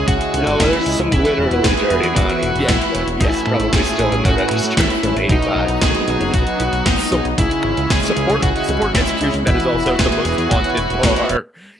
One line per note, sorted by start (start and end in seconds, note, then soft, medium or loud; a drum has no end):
0.00 0.18 C#3 medium
0.00 1.10 G#3 medium
0.00 0.18 C#4 medium
0.00 1.10 C#4 medium
0.00 0.18 E4 medium
0.00 5.25 E4 medium
0.00 0.18 G#4 medium
0.00 0.18 C#5 loud
0.08 0.17 C#2 medium
0.08 0.61 F#4 loud
0.08 kick loud
0.08 closed hi-hat medium
0.21 0.36 C#3 medium
0.21 0.36 C#4 medium
0.21 0.36 E4 medium
0.21 0.36 G#4 medium
0.21 0.36 D#5 loud
0.21 closed hi-hat soft
0.34 0.43 C#2 medium
0.34 closed hi-hat medium
0.47 0.57 G#1 medium
0.47 closed hi-hat soft
0.60 0.70 G#1 loud
0.60 0.75 C#3 medium
0.60 0.75 C#4 medium
0.60 0.75 E4 medium
0.60 0.96 E4 medium
0.60 0.75 G#4 medium
0.60 0.75 C#5 medium
0.60 kick loud
0.60 snare loud
0.60 closed hi-hat medium
0.73 closed hi-hat soft
0.86 0.96 C#2 medium
0.86 1.01 C#4 medium
0.86 1.01 E4 medium
0.86 1.01 G#4 medium
0.86 1.01 D#5 loud
0.86 closed hi-hat medium
0.99 1.09 C#2 medium
0.99 closed hi-hat soft
1.12 1.22 E1 loud
1.12 3.19 E3 medium
1.12 1.48 E3 medium
1.12 1.48 B3 medium
1.12 1.66 E4 medium
1.12 1.48 E4 medium
1.12 3.19 F#4 medium
1.12 1.48 F#4 medium
1.12 3.19 B4 medium
1.12 1.48 B4 loud
1.12 kick loud
1.12 closed hi-hat medium
1.25 closed hi-hat soft
1.38 1.48 E1 medium
1.51 1.61 E1 medium
1.51 1.87 E3 medium
1.51 1.87 B3 medium
1.51 1.87 E4 medium
1.51 1.87 F#4 medium
1.51 1.87 B4 medium
1.51 closed hi-hat soft
1.64 1.74 E1 loud
1.64 2.12 G#4 loud
1.64 kick loud
1.64 snare loud
1.64 closed hi-hat medium
1.77 closed hi-hat soft
1.90 2.00 E1 medium
1.90 2.26 E3 medium
1.90 2.26 B3 medium
1.90 2.26 E4 medium
1.90 2.26 F#4 medium
1.90 2.26 B4 loud
1.90 closed hi-hat medium
2.03 2.13 E2 medium
2.03 closed hi-hat soft
2.16 2.26 E1 loud
2.16 2.70 F#4 loud
2.16 kick loud
2.16 closed hi-hat medium
2.29 2.45 E3 medium
2.29 2.45 B3 medium
2.29 2.45 E4 medium
2.29 2.45 F#4 medium
2.29 2.45 C#5 medium
2.29 closed hi-hat soft
2.43 2.52 E1 medium
2.43 closed hi-hat medium
2.55 2.65 E1 medium
2.55 closed hi-hat soft
2.68 2.78 B1 loud
2.68 2.84 E3 medium
2.68 2.84 B3 medium
2.68 2.84 E4 medium
2.68 3.05 E4 medium
2.68 2.84 F#4 medium
2.68 2.84 B4 medium
2.68 kick loud
2.68 snare loud
2.68 closed hi-hat medium
2.82 closed hi-hat soft
2.94 3.04 E1 medium
2.94 3.10 B3 medium
2.94 3.10 E4 medium
2.94 3.10 F#4 medium
2.94 3.10 C#5 loud
2.94 closed hi-hat medium
3.07 3.17 E1 medium
3.07 closed hi-hat soft
3.20 3.30 A1 loud
3.20 3.57 A2 medium
3.20 5.27 A3 medium
3.20 3.57 A3 medium
3.20 5.27 C#4 medium
3.20 3.57 C#4 medium
3.20 3.74 E4 medium
3.20 3.57 E4 medium
3.20 3.57 A4 loud
3.20 kick loud
3.20 closed hi-hat medium
3.34 closed hi-hat soft
3.47 3.56 A2 medium
3.60 3.69 A1 medium
3.60 3.96 A2 medium
3.60 3.96 A3 medium
3.60 3.96 C#4 medium
3.60 3.96 E4 medium
3.60 3.96 A4 medium
3.60 closed hi-hat soft
3.73 3.83 A1 loud
3.73 4.24 G#4 loud
3.73 kick loud
3.73 snare loud
3.73 closed hi-hat medium
3.86 closed hi-hat soft
3.99 4.09 A1 medium
3.99 4.35 A2 medium
3.99 4.35 A3 medium
3.99 4.35 C#4 medium
3.99 4.35 E4 medium
3.99 4.35 A4 loud
3.99 closed hi-hat medium
4.12 4.22 A1 medium
4.12 closed hi-hat soft
4.25 4.35 A1 loud
4.25 4.73 F#4 loud
4.25 kick loud
4.25 closed hi-hat medium
4.38 4.54 A2 medium
4.38 4.54 A3 medium
4.38 4.54 C#4 medium
4.38 4.54 E4 medium
4.38 4.54 B4 loud
4.38 closed hi-hat soft
4.51 4.61 A1 medium
4.51 closed hi-hat medium
4.64 4.74 A2 medium
4.64 closed hi-hat soft
4.77 4.87 E2 loud
4.77 4.93 A2 medium
4.77 4.93 A3 medium
4.77 4.93 C#4 medium
4.77 4.93 E4 medium
4.77 5.14 E4 medium
4.77 4.93 A4 medium
4.77 kick loud
4.77 snare loud
4.77 closed hi-hat medium
4.90 closed hi-hat soft
5.03 5.13 A1 medium
5.03 5.19 A3 medium
5.03 5.19 C#4 medium
5.03 5.19 E4 medium
5.03 5.19 B4 loud
5.03 closed hi-hat medium
5.16 5.26 A1 medium
5.16 closed hi-hat soft
5.29 5.39 B1 loud
5.29 5.65 B2 medium
5.29 7.36 F#3 medium
5.29 5.65 F#3 medium
5.29 7.36 B3 medium
5.29 5.65 B3 medium
5.29 7.36 D#4 medium
5.29 5.65 D#4 medium
5.29 5.78 D#4 medium
5.29 5.65 F#4 loud
5.29 kick loud
5.29 closed hi-hat medium
5.42 closed hi-hat soft
5.55 5.65 B1 medium
5.68 5.78 B1 medium
5.68 6.04 B2 medium
5.68 6.04 F#3 medium
5.68 6.04 B3 medium
5.68 6.04 D#4 medium
5.68 6.04 F#4 medium
5.68 closed hi-hat soft
5.82 5.91 B1 medium
5.82 6.30 G#4 medium
5.82 kick loud
5.82 snare loud
5.82 closed hi-hat medium
5.95 closed hi-hat soft
6.07 6.17 B1 medium
6.07 6.44 B2 medium
6.07 6.44 F#3 medium
6.07 6.44 B3 medium
6.07 6.44 D#4 medium
6.07 6.44 F#4 medium
6.07 closed hi-hat medium
6.20 6.30 F#1 medium
6.20 closed hi-hat soft
6.34 6.43 B1 loud
6.34 6.82 F#4 loud
6.34 kick loud
6.34 closed hi-hat medium
6.47 6.62 B2 medium
6.47 6.62 F#3 medium
6.47 6.62 B3 medium
6.47 6.62 D#4 medium
6.47 6.62 G#4 medium
6.47 closed hi-hat soft
6.60 6.69 B1 medium
6.60 closed hi-hat medium
6.73 6.83 B1 medium
6.73 closed hi-hat soft
6.86 6.96 A1 loud
6.86 7.01 B2 medium
6.86 7.01 F#3 medium
6.86 7.01 B3 medium
6.86 7.01 D#4 medium
6.86 7.22 D#4 medium
6.86 7.01 F#4 medium
6.86 kick loud
6.86 snare loud
6.86 closed hi-hat medium
6.99 closed hi-hat soft
7.12 7.22 B1 medium
7.12 7.27 F#3 medium
7.12 7.27 B3 medium
7.12 7.27 D#4 medium
7.12 7.27 G#4 loud
7.12 closed hi-hat medium
7.25 7.35 B1 medium
7.25 closed hi-hat soft
7.38 7.48 C#2 loud
7.38 7.74 C#3 medium
7.38 9.45 G#3 medium
7.38 7.74 C#4 medium
7.38 9.45 C#4 medium
7.38 7.74 E4 medium
7.38 11.37 E4 medium
7.38 7.87 E4 medium
7.38 7.74 G#4 medium
7.38 7.74 C#5 medium
7.38 kick loud
7.38 closed hi-hat medium
7.51 closed hi-hat soft
7.64 7.74 G#1 medium
7.77 7.87 C#2 medium
7.77 8.13 C#3 medium
7.77 8.13 C#4 medium
7.77 8.13 E4 medium
7.77 8.13 G#4 medium
7.77 8.13 C#5 medium
7.77 closed hi-hat soft
7.90 8.00 C#2 loud
7.90 8.39 G#4 medium
7.90 kick loud
7.90 snare loud
7.90 closed hi-hat medium
8.03 closed hi-hat soft
8.16 8.26 C#2 medium
8.16 8.52 C#3 medium
8.16 8.52 C#4 medium
8.16 8.52 E4 medium
8.16 8.52 G#4 medium
8.16 8.52 C#5 loud
8.16 closed hi-hat medium
8.29 8.39 C#2 medium
8.29 closed hi-hat soft
8.42 8.52 C#2 loud
8.42 8.91 F#4 medium
8.42 kick loud
8.42 closed hi-hat medium
8.55 8.71 C#3 medium
8.55 8.71 C#4 medium
8.55 8.71 E4 medium
8.55 8.71 G#4 medium
8.55 8.71 D#5 loud
8.55 closed hi-hat soft
8.69 8.78 C#2 medium
8.69 closed hi-hat medium
8.82 8.91 G#1 medium
8.82 closed hi-hat soft
8.95 9.04 G#1 loud
8.95 9.10 C#3 medium
8.95 9.10 C#4 medium
8.95 9.10 E4 medium
8.95 9.31 E4 medium
8.95 9.10 G#4 medium
8.95 9.10 C#5 medium
8.95 kick loud
8.95 snare loud
8.95 closed hi-hat medium
9.08 closed hi-hat soft
9.21 9.31 C#2 medium
9.21 9.36 C#4 medium
9.21 9.36 E4 medium
9.21 9.36 G#4 medium
9.21 9.36 D#5 loud
9.21 closed hi-hat medium
9.34 9.44 C#2 medium
9.34 closed hi-hat soft
9.47 9.57 E1 loud
9.47 11.37 E3 medium
9.47 9.83 E3 medium
9.47 9.83 B3 medium
9.47 9.83 E4 medium
9.47 10.01 E4 medium
9.47 11.37 F#4 medium
9.47 9.83 F#4 medium
9.47 11.37 B4 medium
9.47 9.83 B4 loud
9.47 kick loud
9.47 closed hi-hat medium
9.60 closed hi-hat soft
9.73 9.83 E1 medium
9.86 9.96 E1 medium
9.86 10.22 E3 medium
9.86 10.22 B3 medium
9.86 10.22 E4 medium
9.86 10.22 F#4 medium
9.86 10.22 B4 medium
9.86 closed hi-hat soft
9.99 10.09 E1 medium
9.99 10.51 G#4 medium
9.99 kick loud
9.99 snare loud
9.99 closed hi-hat medium
10.12 closed hi-hat soft
10.25 10.35 E1 medium
10.25 10.61 E3 medium
10.25 10.61 B3 medium
10.25 10.61 E4 medium
10.25 10.61 F#4 medium
10.25 10.61 B4 medium
10.25 closed hi-hat medium
10.38 10.48 E2 medium
10.38 closed hi-hat soft
10.51 10.61 E1 loud
10.51 11.26 F#4 medium
10.51 kick loud
10.51 closed hi-hat medium
10.64 10.80 E3 medium
10.64 10.80 B3 medium
10.64 10.80 E4 medium
10.64 10.80 F#4 medium
10.64 10.80 C#5 medium
10.64 closed hi-hat soft
10.77 10.87 E1 medium
10.77 closed hi-hat medium
10.90 11.00 E1 medium
10.90 closed hi-hat soft
11.03 11.13 B1 loud
11.03 11.19 E3 medium
11.03 11.19 B3 medium
11.03 11.19 E4 medium
11.03 11.19 F#4 medium
11.03 11.19 B4 medium
11.03 kick loud
11.03 snare loud
11.03 closed hi-hat medium
11.16 closed hi-hat soft
11.29 11.37 E1 medium
11.29 11.37 B3 medium
11.29 11.37 E4 medium
11.29 11.37 F#4 medium
11.29 11.37 C#5 loud
11.29 closed hi-hat medium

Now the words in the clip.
Yeah. No, there's some literally dirty money. Yeah, that is yeah. probably still in the register from '85. So support support an institution that is also the most haunted bar